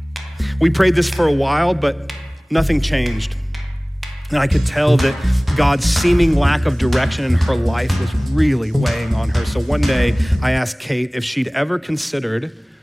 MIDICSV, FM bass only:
0, 0, Header, 1, 2, 480
1, 0, Start_track
1, 0, Tempo, 483871
1, 637, Time_signature, 4, 2, 24, 8
1, 10495, End_track
2, 0, Start_track
2, 0, Title_t, "FM bass"
2, 0, Program_c, 0, 39
2, 0, Note_on_c, 0, 38, 86
2, 357, Note_off_c, 0, 38, 0
2, 396, Note_on_c, 0, 37, 83
2, 2277, Note_off_c, 0, 37, 0
2, 2557, Note_on_c, 0, 30, 89
2, 4437, Note_off_c, 0, 30, 0
2, 4477, Note_on_c, 0, 35, 112
2, 4630, Note_off_c, 0, 35, 0
2, 4836, Note_on_c, 0, 47, 93
2, 4913, Note_off_c, 0, 47, 0
2, 5196, Note_on_c, 0, 35, 95
2, 5350, Note_off_c, 0, 35, 0
2, 5557, Note_on_c, 0, 35, 89
2, 5633, Note_off_c, 0, 35, 0
2, 5797, Note_on_c, 0, 33, 93
2, 5874, Note_off_c, 0, 33, 0
2, 6037, Note_on_c, 0, 35, 84
2, 6113, Note_off_c, 0, 35, 0
2, 6156, Note_on_c, 0, 31, 96
2, 6233, Note_off_c, 0, 31, 0
2, 6276, Note_on_c, 0, 33, 79
2, 6353, Note_off_c, 0, 33, 0
2, 6397, Note_on_c, 0, 38, 118
2, 6627, Note_off_c, 0, 38, 0
2, 6757, Note_on_c, 0, 38, 102
2, 6833, Note_off_c, 0, 38, 0
2, 6996, Note_on_c, 0, 38, 94
2, 7073, Note_off_c, 0, 38, 0
2, 7237, Note_on_c, 0, 40, 85
2, 7313, Note_off_c, 0, 40, 0
2, 7356, Note_on_c, 0, 38, 98
2, 7510, Note_off_c, 0, 38, 0
2, 7596, Note_on_c, 0, 38, 90
2, 7750, Note_off_c, 0, 38, 0
2, 7835, Note_on_c, 0, 42, 94
2, 7989, Note_off_c, 0, 42, 0
2, 8077, Note_on_c, 0, 37, 99
2, 8384, Note_off_c, 0, 37, 0
2, 8676, Note_on_c, 0, 49, 100
2, 8753, Note_off_c, 0, 49, 0
2, 9036, Note_on_c, 0, 37, 101
2, 9190, Note_off_c, 0, 37, 0
2, 9396, Note_on_c, 0, 37, 94
2, 9473, Note_off_c, 0, 37, 0
2, 9636, Note_on_c, 0, 37, 86
2, 9713, Note_off_c, 0, 37, 0
2, 9876, Note_on_c, 0, 35, 89
2, 9953, Note_off_c, 0, 35, 0
2, 9996, Note_on_c, 0, 37, 99
2, 10073, Note_off_c, 0, 37, 0
2, 10116, Note_on_c, 0, 38, 87
2, 10193, Note_off_c, 0, 38, 0
2, 10236, Note_on_c, 0, 37, 114
2, 10467, Note_off_c, 0, 37, 0
2, 10495, End_track
0, 0, End_of_file